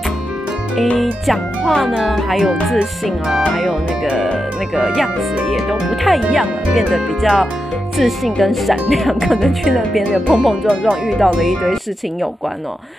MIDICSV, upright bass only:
0, 0, Header, 1, 2, 480
1, 0, Start_track
1, 0, Key_signature, -3, "minor"
1, 0, Tempo, 425834
1, 54, Time_signature, 4, 2, 24, 8
1, 13280, End_track
2, 0, Start_track
2, 0, Title_t, "Upright bass"
2, 0, Program_c, 0, 32
2, 52, Note_on_c, 0, 38, 108
2, 395, Note_off_c, 0, 38, 0
2, 412, Note_on_c, 0, 38, 98
2, 641, Note_off_c, 0, 38, 0
2, 653, Note_on_c, 0, 44, 84
2, 995, Note_off_c, 0, 44, 0
2, 1015, Note_on_c, 0, 31, 96
2, 1356, Note_off_c, 0, 31, 0
2, 1374, Note_on_c, 0, 43, 103
2, 1602, Note_off_c, 0, 43, 0
2, 1614, Note_on_c, 0, 31, 91
2, 1956, Note_off_c, 0, 31, 0
2, 1976, Note_on_c, 0, 36, 104
2, 2317, Note_off_c, 0, 36, 0
2, 2335, Note_on_c, 0, 36, 90
2, 2563, Note_off_c, 0, 36, 0
2, 2572, Note_on_c, 0, 43, 87
2, 2915, Note_off_c, 0, 43, 0
2, 2930, Note_on_c, 0, 41, 98
2, 3274, Note_off_c, 0, 41, 0
2, 3291, Note_on_c, 0, 53, 93
2, 3521, Note_off_c, 0, 53, 0
2, 3534, Note_on_c, 0, 39, 83
2, 3876, Note_off_c, 0, 39, 0
2, 3894, Note_on_c, 0, 38, 100
2, 4236, Note_off_c, 0, 38, 0
2, 4253, Note_on_c, 0, 38, 91
2, 4482, Note_off_c, 0, 38, 0
2, 4495, Note_on_c, 0, 32, 86
2, 4837, Note_off_c, 0, 32, 0
2, 4855, Note_on_c, 0, 31, 100
2, 5197, Note_off_c, 0, 31, 0
2, 5214, Note_on_c, 0, 43, 99
2, 5328, Note_off_c, 0, 43, 0
2, 5333, Note_on_c, 0, 31, 71
2, 5550, Note_off_c, 0, 31, 0
2, 5574, Note_on_c, 0, 35, 84
2, 5791, Note_off_c, 0, 35, 0
2, 5816, Note_on_c, 0, 36, 104
2, 6158, Note_off_c, 0, 36, 0
2, 6171, Note_on_c, 0, 36, 84
2, 6743, Note_off_c, 0, 36, 0
2, 6774, Note_on_c, 0, 41, 101
2, 7003, Note_off_c, 0, 41, 0
2, 7011, Note_on_c, 0, 41, 99
2, 7241, Note_off_c, 0, 41, 0
2, 7488, Note_on_c, 0, 41, 102
2, 7719, Note_off_c, 0, 41, 0
2, 7727, Note_on_c, 0, 38, 92
2, 8073, Note_off_c, 0, 38, 0
2, 8092, Note_on_c, 0, 38, 91
2, 8663, Note_off_c, 0, 38, 0
2, 8694, Note_on_c, 0, 31, 121
2, 8922, Note_off_c, 0, 31, 0
2, 8938, Note_on_c, 0, 31, 105
2, 9164, Note_off_c, 0, 31, 0
2, 9175, Note_on_c, 0, 31, 88
2, 9403, Note_off_c, 0, 31, 0
2, 9415, Note_on_c, 0, 43, 107
2, 9643, Note_off_c, 0, 43, 0
2, 9659, Note_on_c, 0, 36, 97
2, 9999, Note_off_c, 0, 36, 0
2, 10017, Note_on_c, 0, 36, 93
2, 10586, Note_off_c, 0, 36, 0
2, 10617, Note_on_c, 0, 41, 114
2, 10844, Note_off_c, 0, 41, 0
2, 10854, Note_on_c, 0, 41, 93
2, 11082, Note_off_c, 0, 41, 0
2, 11091, Note_on_c, 0, 41, 82
2, 11321, Note_off_c, 0, 41, 0
2, 11334, Note_on_c, 0, 41, 98
2, 11562, Note_off_c, 0, 41, 0
2, 11572, Note_on_c, 0, 38, 96
2, 11915, Note_off_c, 0, 38, 0
2, 11929, Note_on_c, 0, 38, 84
2, 12502, Note_off_c, 0, 38, 0
2, 12530, Note_on_c, 0, 31, 111
2, 12760, Note_off_c, 0, 31, 0
2, 12773, Note_on_c, 0, 31, 105
2, 13002, Note_off_c, 0, 31, 0
2, 13011, Note_on_c, 0, 38, 70
2, 13229, Note_off_c, 0, 38, 0
2, 13280, End_track
0, 0, End_of_file